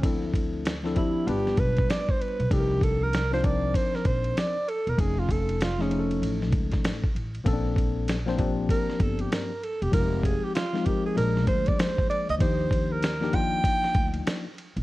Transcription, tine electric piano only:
X:1
M:4/4
L:1/16
Q:"Swing 16ths" 1/4=97
K:Bb
V:1 name="Tine electric piano"
[F,CD=EA]4 z [F,CDEA] [F,CDEG]2 [G,=B,DF=B]6- [G,B,DFB] z | [F,CDEAB]4 z [F,CDEF] [F,CDEB]6- [F,CDEB] z3 | [F,A,^CE^g]4 z [F,A,CE^G] [F,A,CEGA]6- [F,A,CEGA] z3 | [F,B,C^CDA]4 z [F,B,=CDc] [F,B,CDG]6- [F,B,CDG] z3 |
[F,_A,CEFG]4 z [F,A,CEF] [F,A,CEB]2 [F,A,B,D_A]6- [F,A,B,DA] z | [F,B,DEG]4 z [F,B,DEG] [F,B,DEF]6- [F,B,DEF] z3 |]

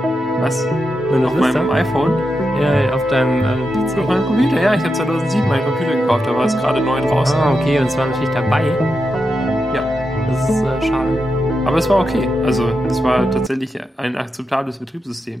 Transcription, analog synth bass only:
X:1
M:4/4
L:1/8
Q:1/4=89
K:Am
V:1 name="Analog synth bass" clef=bass
E C, E, z C A,, E, G, | A,, z A,, A, E C, E, z | A,, z A,, A, E C, E, z | C A,, E, G, A,, z A,, A, |
E C, E, z C A,, E, G, |]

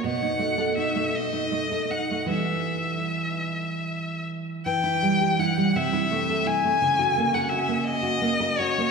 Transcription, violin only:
X:1
M:6/8
L:1/16
Q:3/8=54
K:Bphr
V:1 name="Violin"
f4 e2 ^d4 f2 | e8- e2 z2 | g4 f2 e4 ^g2- | ^g3 f e2 ^d4 ^c2 |]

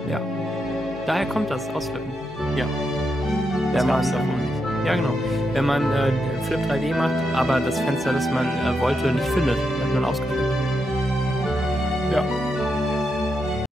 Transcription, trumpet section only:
X:1
M:4/4
L:1/8
Q:1/4=106
K:Amix
V:1 name="Trumpet section"
z8 | [K:Dmix] A4 A4 | A4 A2 A2 | B4 B4 |
c4 c2 c2 | d8 |]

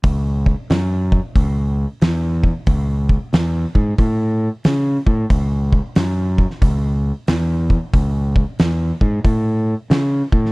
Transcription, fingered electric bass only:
X:1
M:4/4
L:1/8
Q:"Swing" 1/4=91
K:C#m
V:1 name="Fingered electric bass" clef=bass
C,,2 F,,2 C,,2 E,,2 | C,,2 E,, G,, A,,2 C, A,, | C,,2 F,,2 C,,2 E,,2 | C,,2 E,, G,, A,,2 C, A,, |]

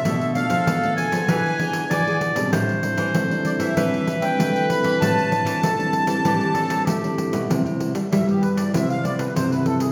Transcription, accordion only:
X:1
M:4/4
L:1/16
Q:1/4=97
K:Am
V:1 name="Accordion"
e2 f4 ^g8 z2 | z6 d e4 g3 b2 | a12 z4 | [K:C] z4 e G B d e f d B c B A _A |]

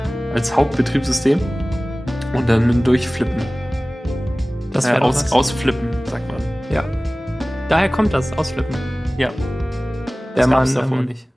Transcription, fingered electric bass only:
X:1
M:4/4
L:1/16
Q:"Swing 16ths" 1/4=90
K:Gdor
V:1 name="Fingered electric bass" clef=bass
C,,3 z B,,,2 A,,, z G,,,2 A,,,2 C,,2 E,,,2 | F,,,3 z ^F,,,2 =F,,, z G,,,2 A,,,2 z2 =B,,,2 | C,,3 z B,,,2 A,,, z G,,,2 z A,,, C,,2 E,,,2 | F,,,3 z ^F,,,2 =F,,, z G,,,2 A,,,2 z2 =B,,,2 |]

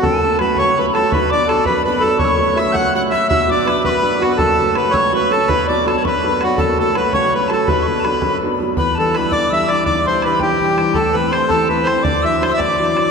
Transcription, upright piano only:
X:1
M:6/8
L:1/8
Q:3/8=110
K:Bm
V:1 name="Upright piano" clef=bass
[F,,,F,,] [F,A,C] [F,A,C] C,, [F,A,C] [F,A,C] | [B,,,B,,] [F,B,D] [F,B,D] F,, [F,B,D] [F,B,D] | [F,,,F,,] [F,A,C] [F,A,C] C,, [F,A,C] [F,A,C] | [B,,,B,,] [F,B,D] [F,B,D] F,, [F,B,D] [F,B,D] |
[F,,,F,,] [F,A,C] [F,A,C] C,, [F,A,C] [F,A,C] | [B,,,B,,] [F,B,D] [F,B,D] F,, [F,B,D] [F,B,D] | [F,,,F,,] [F,A,C] [F,A,C] C,, [F,A,C] [F,A,C] | [B,,,B,,] [F,B,D] [F,B,D] F,, [F,B,D] [F,B,D] |
[K:Em] E,, [E,G,D] [E,G,D] B,,, [E,G,D] [E,G,D] | B,,, [E,G,D] [E,G,D] B,,, [E,G,D] [E,G,D] | A,, [E,A,C] [E,A,C] E,, [E,A,C] [E,A,C] | D,, [E,F,D] [E,F,D] A,,, [E,F,D] [E,F,D] |]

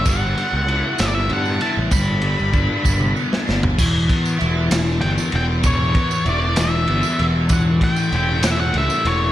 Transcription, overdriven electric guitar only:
X:1
M:6/8
L:1/8
Q:3/8=65
K:Edor
V:1 name="Overdriven electric guitar" clef=bass
G, G, E G, B, E | G, G, D G, B, D | E, B, E E, B, E, | E, B, E E, B, E, |
E, A, C E, A, E, |]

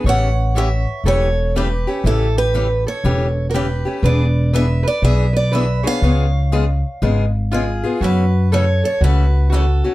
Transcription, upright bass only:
X:1
M:4/4
L:1/8
Q:"Swing" 1/4=121
K:A
V:1 name="Upright bass" clef=bass
A,,,4 E,,,4 | A,,,4 E,,,4 | E,,,4 B,,,4 | C,,4 G,,,4 |
F,,4 C,,4 |]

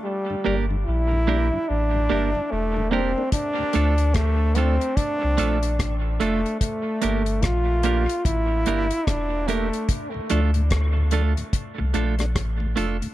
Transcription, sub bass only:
X:1
M:4/4
L:1/16
Q:"Swing 16ths" 1/4=73
K:Dm
V:1 name="Sub bass" clef=bass
z2 G,,,2 B,,,3 z A,,,2 G,,, z E,,,3 z | z2 D,,2 D,,3 z2 C,, B,,,2 A,,,2 F,,, z | z2 G,,,2 B,,,3 z A,,,2 G,,, z E,,,3 z | z2 D,,2 D,,3 z2 C,, B,,,2 A,,,2 F,,, z |]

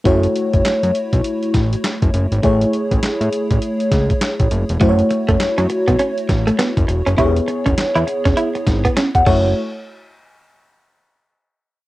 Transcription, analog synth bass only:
X:1
M:4/4
L:1/16
Q:"Swing 16ths" 1/4=101
K:F#m
V:1 name="Analog synth bass" clef=bass
F,,,2 z F,,, F,, F,, z B,,, z2 A,,,2 z F,,, F,,, G,,, | A,,,2 z A,,, z A,, z A,,, z2 C,,2 z A,,, F,,, E,,, | F,,,2 z F,,, F,, F,, z B,,, z2 A,,,2 z F,,, E,,, F,,, | E,,,2 z E,,, E,, E,, z E,,, z2 G,,,2 z E,,, F,,,2 |
z16 |]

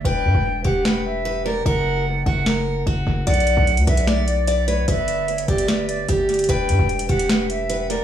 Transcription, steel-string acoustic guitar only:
X:1
M:4/4
L:1/8
Q:1/4=149
K:Edor
V:1 name="Steel-string acoustic guitar"
B2 z G B2 B ^A | ^A2 z F A2 F2 | d2 z B d2 d B | B2 z G B2 G2 |
B2 z G B2 B ^A |]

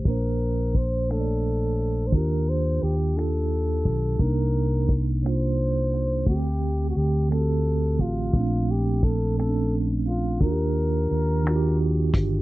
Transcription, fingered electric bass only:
X:1
M:6/8
L:1/8
Q:3/8=58
K:Bb
V:1 name="Fingered electric bass" clef=bass
B,,,6 | E,,2 E,,3 _C,, | C,,6 | D,,2 D,,3 A,,, |
B,,,6 | E,,2 E,,3 G,,, |]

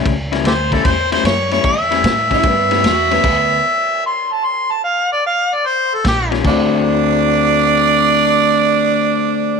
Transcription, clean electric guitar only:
X:1
M:4/4
L:1/8
Q:"Swing" 1/4=150
K:Dmix
V:1 name="Clean electric guitar"
[A,,G,^CE] [A,,G,CE] z [A,,G,CE] z [A,,G,CE] z [A,,G,CE] | z [A,,G,^CE] z [A,,G,CE] z [A,,G,CE] z [A,,G,CE] | z8 | z6 z [_E,G,_D=F] |
[D,A,CF]8- | [D,A,CF]8 |]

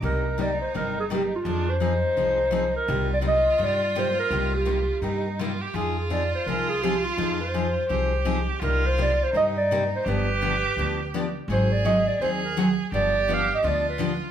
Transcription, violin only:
X:1
M:4/4
L:1/8
Q:"Swing" 1/4=168
K:Cm
V:1 name="Violin"
E8 | D2 E6 | F8- | F4 E2 F G |
F8- | F4 G4 | F4 E4 | G6- G z |
A4 A4 | G4 F4 |]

